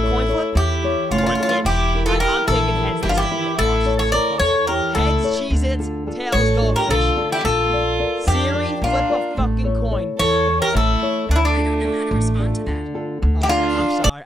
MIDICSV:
0, 0, Header, 1, 5, 480
1, 0, Start_track
1, 0, Key_signature, -1, "minor"
1, 0, Tempo, 549954
1, 1454, Time_signature, 7, 3, 24, 8
1, 12302, End_track
2, 0, Start_track
2, 0, Title_t, "Bouzouki"
2, 0, Program_c, 0, 25
2, 0, Note_on_c, 0, 69, 80
2, 460, Note_off_c, 0, 69, 0
2, 498, Note_on_c, 0, 67, 82
2, 969, Note_off_c, 0, 67, 0
2, 973, Note_on_c, 0, 65, 74
2, 1023, Note_off_c, 0, 65, 0
2, 1034, Note_on_c, 0, 65, 58
2, 1093, Note_off_c, 0, 65, 0
2, 1104, Note_on_c, 0, 65, 61
2, 1170, Note_off_c, 0, 65, 0
2, 1181, Note_on_c, 0, 65, 53
2, 1234, Note_off_c, 0, 65, 0
2, 1245, Note_on_c, 0, 65, 71
2, 1290, Note_off_c, 0, 65, 0
2, 1300, Note_on_c, 0, 65, 63
2, 1370, Note_off_c, 0, 65, 0
2, 1449, Note_on_c, 0, 67, 90
2, 1786, Note_off_c, 0, 67, 0
2, 1796, Note_on_c, 0, 69, 78
2, 1916, Note_off_c, 0, 69, 0
2, 1922, Note_on_c, 0, 70, 88
2, 2150, Note_off_c, 0, 70, 0
2, 2162, Note_on_c, 0, 69, 85
2, 2638, Note_off_c, 0, 69, 0
2, 2642, Note_on_c, 0, 67, 75
2, 2700, Note_on_c, 0, 65, 69
2, 2704, Note_off_c, 0, 67, 0
2, 2769, Note_off_c, 0, 65, 0
2, 2771, Note_on_c, 0, 67, 85
2, 3105, Note_off_c, 0, 67, 0
2, 3130, Note_on_c, 0, 69, 97
2, 3480, Note_off_c, 0, 69, 0
2, 3484, Note_on_c, 0, 73, 90
2, 3593, Note_off_c, 0, 73, 0
2, 3596, Note_on_c, 0, 74, 93
2, 3827, Note_off_c, 0, 74, 0
2, 3836, Note_on_c, 0, 73, 95
2, 4067, Note_off_c, 0, 73, 0
2, 4079, Note_on_c, 0, 70, 79
2, 4315, Note_off_c, 0, 70, 0
2, 4319, Note_on_c, 0, 69, 74
2, 4660, Note_off_c, 0, 69, 0
2, 5520, Note_on_c, 0, 73, 89
2, 5861, Note_off_c, 0, 73, 0
2, 5899, Note_on_c, 0, 70, 89
2, 6008, Note_off_c, 0, 70, 0
2, 6027, Note_on_c, 0, 69, 89
2, 6355, Note_off_c, 0, 69, 0
2, 6392, Note_on_c, 0, 67, 88
2, 6495, Note_off_c, 0, 67, 0
2, 6501, Note_on_c, 0, 69, 93
2, 7183, Note_off_c, 0, 69, 0
2, 7225, Note_on_c, 0, 67, 78
2, 7714, Note_off_c, 0, 67, 0
2, 7714, Note_on_c, 0, 65, 68
2, 8152, Note_off_c, 0, 65, 0
2, 8898, Note_on_c, 0, 73, 93
2, 9232, Note_off_c, 0, 73, 0
2, 9267, Note_on_c, 0, 70, 88
2, 9385, Note_off_c, 0, 70, 0
2, 9396, Note_on_c, 0, 69, 84
2, 9834, Note_off_c, 0, 69, 0
2, 9872, Note_on_c, 0, 62, 80
2, 9912, Note_on_c, 0, 64, 68
2, 9922, Note_off_c, 0, 62, 0
2, 9977, Note_off_c, 0, 64, 0
2, 9993, Note_on_c, 0, 62, 80
2, 11029, Note_off_c, 0, 62, 0
2, 11724, Note_on_c, 0, 67, 69
2, 11774, Note_off_c, 0, 67, 0
2, 11777, Note_on_c, 0, 65, 85
2, 12224, Note_off_c, 0, 65, 0
2, 12254, Note_on_c, 0, 74, 96
2, 12302, Note_off_c, 0, 74, 0
2, 12302, End_track
3, 0, Start_track
3, 0, Title_t, "Nylon-string guitar"
3, 0, Program_c, 1, 24
3, 0, Note_on_c, 1, 57, 60
3, 22, Note_on_c, 1, 64, 47
3, 24, Note_on_c, 1, 69, 40
3, 27, Note_on_c, 1, 73, 50
3, 238, Note_off_c, 1, 64, 0
3, 241, Note_off_c, 1, 69, 0
3, 243, Note_off_c, 1, 73, 0
3, 244, Note_off_c, 1, 57, 0
3, 248, Note_on_c, 1, 64, 43
3, 253, Note_on_c, 1, 69, 40
3, 254, Note_on_c, 1, 73, 45
3, 488, Note_on_c, 1, 52, 66
3, 635, Note_off_c, 1, 64, 0
3, 637, Note_off_c, 1, 69, 0
3, 638, Note_off_c, 1, 73, 0
3, 725, Note_on_c, 1, 64, 44
3, 733, Note_on_c, 1, 69, 41
3, 737, Note_on_c, 1, 73, 53
3, 956, Note_off_c, 1, 52, 0
3, 976, Note_on_c, 1, 57, 65
3, 1113, Note_off_c, 1, 64, 0
3, 1118, Note_off_c, 1, 69, 0
3, 1118, Note_off_c, 1, 73, 0
3, 1215, Note_on_c, 1, 64, 49
3, 1221, Note_on_c, 1, 69, 46
3, 1222, Note_on_c, 1, 73, 53
3, 1407, Note_off_c, 1, 64, 0
3, 1409, Note_off_c, 1, 69, 0
3, 1411, Note_off_c, 1, 73, 0
3, 1440, Note_off_c, 1, 57, 0
3, 1454, Note_on_c, 1, 52, 69
3, 1698, Note_on_c, 1, 64, 47
3, 1701, Note_on_c, 1, 67, 45
3, 1703, Note_on_c, 1, 70, 49
3, 1919, Note_off_c, 1, 52, 0
3, 1922, Note_off_c, 1, 64, 0
3, 1923, Note_off_c, 1, 67, 0
3, 1929, Note_off_c, 1, 70, 0
3, 1932, Note_on_c, 1, 67, 42
3, 1934, Note_on_c, 1, 64, 45
3, 1939, Note_on_c, 1, 70, 48
3, 2171, Note_on_c, 1, 52, 64
3, 2317, Note_off_c, 1, 64, 0
3, 2317, Note_off_c, 1, 67, 0
3, 2321, Note_off_c, 1, 70, 0
3, 2413, Note_on_c, 1, 64, 47
3, 2419, Note_on_c, 1, 67, 43
3, 2425, Note_on_c, 1, 70, 51
3, 2637, Note_off_c, 1, 52, 0
3, 2647, Note_on_c, 1, 52, 69
3, 2797, Note_off_c, 1, 64, 0
3, 2801, Note_off_c, 1, 67, 0
3, 2803, Note_off_c, 1, 70, 0
3, 2892, Note_on_c, 1, 64, 51
3, 2892, Note_on_c, 1, 67, 47
3, 2896, Note_on_c, 1, 70, 53
3, 3083, Note_off_c, 1, 64, 0
3, 3084, Note_off_c, 1, 67, 0
3, 3087, Note_off_c, 1, 70, 0
3, 3115, Note_off_c, 1, 52, 0
3, 3129, Note_on_c, 1, 57, 65
3, 3361, Note_on_c, 1, 64, 48
3, 3367, Note_on_c, 1, 69, 41
3, 3370, Note_on_c, 1, 73, 52
3, 3594, Note_off_c, 1, 64, 0
3, 3595, Note_off_c, 1, 69, 0
3, 3596, Note_off_c, 1, 57, 0
3, 3602, Note_off_c, 1, 73, 0
3, 3602, Note_on_c, 1, 64, 43
3, 3609, Note_on_c, 1, 69, 40
3, 3612, Note_on_c, 1, 73, 45
3, 3850, Note_on_c, 1, 52, 60
3, 3992, Note_off_c, 1, 64, 0
3, 3992, Note_off_c, 1, 69, 0
3, 3996, Note_off_c, 1, 73, 0
3, 4087, Note_on_c, 1, 64, 45
3, 4090, Note_on_c, 1, 69, 41
3, 4094, Note_on_c, 1, 73, 53
3, 4317, Note_off_c, 1, 52, 0
3, 4331, Note_on_c, 1, 57, 60
3, 4474, Note_off_c, 1, 64, 0
3, 4475, Note_off_c, 1, 69, 0
3, 4477, Note_off_c, 1, 73, 0
3, 4567, Note_on_c, 1, 64, 47
3, 4570, Note_on_c, 1, 69, 42
3, 4576, Note_on_c, 1, 73, 53
3, 4761, Note_off_c, 1, 64, 0
3, 4763, Note_off_c, 1, 69, 0
3, 4765, Note_off_c, 1, 73, 0
3, 4797, Note_off_c, 1, 57, 0
3, 4817, Note_on_c, 1, 50, 69
3, 5052, Note_on_c, 1, 62, 45
3, 5056, Note_on_c, 1, 65, 43
3, 5061, Note_on_c, 1, 69, 49
3, 5280, Note_off_c, 1, 50, 0
3, 5284, Note_off_c, 1, 62, 0
3, 5288, Note_off_c, 1, 65, 0
3, 5293, Note_off_c, 1, 69, 0
3, 5294, Note_on_c, 1, 62, 45
3, 5299, Note_on_c, 1, 65, 39
3, 5303, Note_on_c, 1, 69, 51
3, 5536, Note_on_c, 1, 57, 64
3, 5678, Note_off_c, 1, 62, 0
3, 5680, Note_off_c, 1, 65, 0
3, 5683, Note_off_c, 1, 69, 0
3, 5774, Note_on_c, 1, 62, 46
3, 5778, Note_on_c, 1, 65, 44
3, 5783, Note_on_c, 1, 69, 47
3, 6000, Note_off_c, 1, 57, 0
3, 6015, Note_on_c, 1, 50, 70
3, 6158, Note_off_c, 1, 62, 0
3, 6160, Note_off_c, 1, 65, 0
3, 6163, Note_off_c, 1, 69, 0
3, 6254, Note_on_c, 1, 62, 48
3, 6258, Note_on_c, 1, 65, 46
3, 6264, Note_on_c, 1, 69, 52
3, 6446, Note_off_c, 1, 62, 0
3, 6449, Note_off_c, 1, 65, 0
3, 6450, Note_off_c, 1, 69, 0
3, 6480, Note_off_c, 1, 50, 0
3, 6497, Note_on_c, 1, 58, 64
3, 6735, Note_off_c, 1, 58, 0
3, 6742, Note_on_c, 1, 65, 44
3, 6744, Note_on_c, 1, 58, 39
3, 6750, Note_on_c, 1, 74, 47
3, 6968, Note_off_c, 1, 65, 0
3, 6969, Note_off_c, 1, 74, 0
3, 6977, Note_on_c, 1, 65, 44
3, 6980, Note_on_c, 1, 70, 41
3, 6983, Note_on_c, 1, 74, 49
3, 7125, Note_off_c, 1, 58, 0
3, 7213, Note_on_c, 1, 53, 64
3, 7361, Note_off_c, 1, 65, 0
3, 7361, Note_off_c, 1, 70, 0
3, 7362, Note_off_c, 1, 74, 0
3, 7446, Note_on_c, 1, 65, 46
3, 7452, Note_on_c, 1, 70, 43
3, 7456, Note_on_c, 1, 74, 53
3, 7680, Note_off_c, 1, 53, 0
3, 7696, Note_on_c, 1, 58, 64
3, 7834, Note_off_c, 1, 65, 0
3, 7837, Note_off_c, 1, 70, 0
3, 7839, Note_off_c, 1, 74, 0
3, 7937, Note_on_c, 1, 65, 50
3, 7941, Note_on_c, 1, 70, 45
3, 7942, Note_on_c, 1, 74, 57
3, 8129, Note_off_c, 1, 65, 0
3, 8129, Note_off_c, 1, 70, 0
3, 8131, Note_off_c, 1, 74, 0
3, 8161, Note_off_c, 1, 58, 0
3, 8182, Note_on_c, 1, 57, 71
3, 8410, Note_on_c, 1, 64, 45
3, 8417, Note_on_c, 1, 69, 41
3, 8421, Note_on_c, 1, 73, 48
3, 8637, Note_off_c, 1, 64, 0
3, 8642, Note_off_c, 1, 69, 0
3, 8645, Note_off_c, 1, 57, 0
3, 8645, Note_off_c, 1, 73, 0
3, 8647, Note_on_c, 1, 64, 45
3, 8651, Note_on_c, 1, 69, 41
3, 8657, Note_on_c, 1, 73, 49
3, 8899, Note_on_c, 1, 52, 61
3, 9035, Note_off_c, 1, 64, 0
3, 9038, Note_off_c, 1, 69, 0
3, 9040, Note_off_c, 1, 73, 0
3, 9135, Note_on_c, 1, 64, 43
3, 9139, Note_on_c, 1, 69, 44
3, 9147, Note_on_c, 1, 73, 50
3, 9364, Note_off_c, 1, 52, 0
3, 9377, Note_on_c, 1, 57, 64
3, 9520, Note_off_c, 1, 64, 0
3, 9523, Note_off_c, 1, 69, 0
3, 9525, Note_off_c, 1, 73, 0
3, 9620, Note_on_c, 1, 64, 45
3, 9621, Note_on_c, 1, 69, 44
3, 9624, Note_on_c, 1, 73, 53
3, 9811, Note_off_c, 1, 64, 0
3, 9811, Note_off_c, 1, 69, 0
3, 9814, Note_off_c, 1, 73, 0
3, 9843, Note_off_c, 1, 57, 0
3, 9861, Note_on_c, 1, 50, 63
3, 10098, Note_on_c, 1, 62, 46
3, 10104, Note_on_c, 1, 65, 42
3, 10108, Note_on_c, 1, 69, 51
3, 10325, Note_off_c, 1, 50, 0
3, 10326, Note_off_c, 1, 62, 0
3, 10329, Note_off_c, 1, 65, 0
3, 10335, Note_off_c, 1, 69, 0
3, 10336, Note_on_c, 1, 62, 44
3, 10341, Note_on_c, 1, 65, 39
3, 10345, Note_on_c, 1, 69, 48
3, 10576, Note_on_c, 1, 57, 62
3, 10721, Note_off_c, 1, 62, 0
3, 10723, Note_off_c, 1, 65, 0
3, 10726, Note_off_c, 1, 69, 0
3, 10815, Note_on_c, 1, 62, 47
3, 10820, Note_on_c, 1, 65, 44
3, 10824, Note_on_c, 1, 69, 51
3, 11043, Note_off_c, 1, 57, 0
3, 11060, Note_on_c, 1, 50, 69
3, 11202, Note_off_c, 1, 62, 0
3, 11203, Note_off_c, 1, 65, 0
3, 11203, Note_off_c, 1, 69, 0
3, 11296, Note_on_c, 1, 62, 44
3, 11297, Note_on_c, 1, 65, 45
3, 11303, Note_on_c, 1, 69, 52
3, 11489, Note_off_c, 1, 62, 0
3, 11489, Note_off_c, 1, 65, 0
3, 11493, Note_off_c, 1, 69, 0
3, 11525, Note_off_c, 1, 50, 0
3, 11538, Note_on_c, 1, 50, 66
3, 11771, Note_on_c, 1, 62, 47
3, 11778, Note_on_c, 1, 65, 44
3, 11783, Note_on_c, 1, 69, 52
3, 12004, Note_off_c, 1, 50, 0
3, 12011, Note_off_c, 1, 62, 0
3, 12014, Note_off_c, 1, 65, 0
3, 12018, Note_off_c, 1, 69, 0
3, 12020, Note_on_c, 1, 62, 43
3, 12026, Note_on_c, 1, 65, 41
3, 12028, Note_on_c, 1, 69, 48
3, 12263, Note_on_c, 1, 57, 63
3, 12302, Note_off_c, 1, 57, 0
3, 12302, Note_off_c, 1, 62, 0
3, 12302, Note_off_c, 1, 65, 0
3, 12302, Note_off_c, 1, 69, 0
3, 12302, End_track
4, 0, Start_track
4, 0, Title_t, "Violin"
4, 0, Program_c, 2, 40
4, 0, Note_on_c, 2, 64, 69
4, 458, Note_off_c, 2, 64, 0
4, 493, Note_on_c, 2, 64, 71
4, 939, Note_off_c, 2, 64, 0
4, 971, Note_on_c, 2, 61, 72
4, 1419, Note_off_c, 2, 61, 0
4, 1455, Note_on_c, 2, 64, 78
4, 1789, Note_off_c, 2, 64, 0
4, 1816, Note_on_c, 2, 65, 69
4, 1921, Note_off_c, 2, 65, 0
4, 1927, Note_on_c, 2, 67, 75
4, 2153, Note_off_c, 2, 67, 0
4, 2164, Note_on_c, 2, 64, 77
4, 2614, Note_off_c, 2, 64, 0
4, 2652, Note_on_c, 2, 64, 73
4, 2702, Note_off_c, 2, 64, 0
4, 2707, Note_on_c, 2, 62, 61
4, 2768, Note_off_c, 2, 62, 0
4, 2775, Note_on_c, 2, 64, 77
4, 3107, Note_off_c, 2, 64, 0
4, 3122, Note_on_c, 2, 64, 76
4, 3462, Note_off_c, 2, 64, 0
4, 3479, Note_on_c, 2, 69, 69
4, 3597, Note_off_c, 2, 69, 0
4, 3610, Note_on_c, 2, 70, 75
4, 3834, Note_off_c, 2, 70, 0
4, 3847, Note_on_c, 2, 69, 75
4, 4073, Note_off_c, 2, 69, 0
4, 4097, Note_on_c, 2, 67, 69
4, 4318, Note_off_c, 2, 67, 0
4, 4345, Note_on_c, 2, 64, 67
4, 4674, Note_off_c, 2, 64, 0
4, 5542, Note_on_c, 2, 69, 85
4, 5873, Note_off_c, 2, 69, 0
4, 5911, Note_on_c, 2, 67, 70
4, 6014, Note_off_c, 2, 67, 0
4, 6036, Note_on_c, 2, 65, 76
4, 6360, Note_off_c, 2, 65, 0
4, 6390, Note_on_c, 2, 64, 68
4, 6494, Note_off_c, 2, 64, 0
4, 6521, Note_on_c, 2, 65, 80
4, 7193, Note_off_c, 2, 65, 0
4, 7223, Note_on_c, 2, 62, 72
4, 7666, Note_off_c, 2, 62, 0
4, 7721, Note_on_c, 2, 62, 65
4, 8156, Note_off_c, 2, 62, 0
4, 8896, Note_on_c, 2, 69, 87
4, 9231, Note_off_c, 2, 69, 0
4, 9262, Note_on_c, 2, 67, 72
4, 9371, Note_off_c, 2, 67, 0
4, 9384, Note_on_c, 2, 64, 83
4, 9827, Note_off_c, 2, 64, 0
4, 9865, Note_on_c, 2, 57, 65
4, 9919, Note_off_c, 2, 57, 0
4, 9923, Note_on_c, 2, 61, 55
4, 9978, Note_off_c, 2, 61, 0
4, 9997, Note_on_c, 2, 57, 73
4, 11032, Note_off_c, 2, 57, 0
4, 11719, Note_on_c, 2, 64, 60
4, 11775, Note_off_c, 2, 64, 0
4, 11780, Note_on_c, 2, 62, 78
4, 12226, Note_off_c, 2, 62, 0
4, 12263, Note_on_c, 2, 69, 92
4, 12302, Note_off_c, 2, 69, 0
4, 12302, End_track
5, 0, Start_track
5, 0, Title_t, "Upright bass"
5, 0, Program_c, 3, 32
5, 0, Note_on_c, 3, 33, 77
5, 275, Note_off_c, 3, 33, 0
5, 482, Note_on_c, 3, 40, 91
5, 822, Note_off_c, 3, 40, 0
5, 968, Note_on_c, 3, 29, 85
5, 1138, Note_off_c, 3, 29, 0
5, 1440, Note_on_c, 3, 28, 80
5, 1948, Note_off_c, 3, 28, 0
5, 2160, Note_on_c, 3, 34, 88
5, 2501, Note_off_c, 3, 34, 0
5, 2639, Note_on_c, 3, 31, 78
5, 2812, Note_off_c, 3, 31, 0
5, 3127, Note_on_c, 3, 33, 82
5, 3633, Note_off_c, 3, 33, 0
5, 3839, Note_on_c, 3, 40, 89
5, 4180, Note_off_c, 3, 40, 0
5, 4327, Note_on_c, 3, 37, 79
5, 4497, Note_off_c, 3, 37, 0
5, 4803, Note_on_c, 3, 38, 85
5, 5311, Note_off_c, 3, 38, 0
5, 5531, Note_on_c, 3, 33, 85
5, 5868, Note_off_c, 3, 33, 0
5, 6013, Note_on_c, 3, 35, 81
5, 6181, Note_off_c, 3, 35, 0
5, 6497, Note_on_c, 3, 34, 76
5, 7000, Note_off_c, 3, 34, 0
5, 7218, Note_on_c, 3, 41, 90
5, 7553, Note_off_c, 3, 41, 0
5, 7694, Note_on_c, 3, 34, 81
5, 7863, Note_off_c, 3, 34, 0
5, 8180, Note_on_c, 3, 33, 83
5, 8683, Note_off_c, 3, 33, 0
5, 8900, Note_on_c, 3, 40, 85
5, 9235, Note_off_c, 3, 40, 0
5, 9379, Note_on_c, 3, 33, 82
5, 9546, Note_off_c, 3, 33, 0
5, 9854, Note_on_c, 3, 38, 75
5, 10360, Note_off_c, 3, 38, 0
5, 10569, Note_on_c, 3, 33, 86
5, 10909, Note_off_c, 3, 33, 0
5, 11053, Note_on_c, 3, 38, 80
5, 11223, Note_off_c, 3, 38, 0
5, 11542, Note_on_c, 3, 38, 93
5, 12045, Note_off_c, 3, 38, 0
5, 12256, Note_on_c, 3, 33, 91
5, 12302, Note_off_c, 3, 33, 0
5, 12302, End_track
0, 0, End_of_file